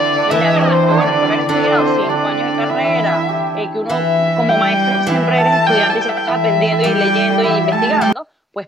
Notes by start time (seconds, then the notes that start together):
Already playing: D3 E3 C4 D4 E4 D5
0.18 D4
0.30 E3 E4 E5
0.55 D4
0.61 C4 C5
0.83 E4
0.90 D3 D4 D5
1.49 D3 D4 D5
1.79 C4 C5
2.03 E5
2.09 D3 D4 D5
2.54 D4
2.69 E3 E4 E5
2.77 E4
2.85 E4
2.93 E4
3.00 E4
3.07 E4
3.14 E4
3.29 G4 G5
3.89 E3 E4 E5
4.36 E4
4.49 G3 G4 G5
4.94 G4 G5
5.07 E3 E4 E5
5.38 A4 A5
5.67 G3 G4 G5
5.90 A5
6.01 G5
6.09 E5
6.17 G5
6.26 E3 E4 E5
6.70 E4 E5
6.84 G3 G4 G5
7.30 G4 G5
7.43 E3 E4 E5
7.51 G5
7.56 E5
7.72 A3 A4 A5
7.78 G5
7.86 A5
7.94 A5
8.01 G3 G4 G5